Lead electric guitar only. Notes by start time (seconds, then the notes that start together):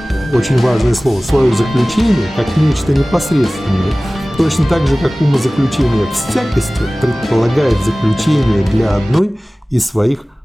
Already playing: G5
1.52 C5
1.99 A#4
2.36 D5
2.72 E5
2.97 F5
3.45 D5
3.93 D5
4.15 D5
4.63 C5
4.87 A#4
5.34 D5
5.80 C5
6.17 E5
6.54 F5
6.79 G5
7.25 E5
7.50 D5
7.62 C5
9.14 C5